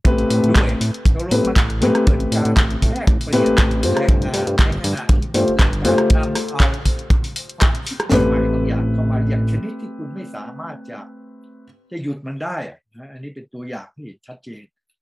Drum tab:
HH |xxoxxxoxxxoxxxox|xxoxxxoxxooxxxox|xxoxxxoxxxoxxxox|xxoxxxoxxooxxxox|
CP |----x-------x---|----x-------x---|----x-------x---|----x-------x---|
SD |------------r--r|------------r--r|------------r--r|--r---------r--r|
FT |----------------|----------------|----------------|----------------|
BD |o---o---o---o---|o---o-o-o---o---|o---o---o---o---|o---o-o-o---o---|

HH |----------------|----------------|
CP |----------------|----------------|
SD |o---------------|----------------|
FT |o---------------|----------------|
BD |----------------|----------------|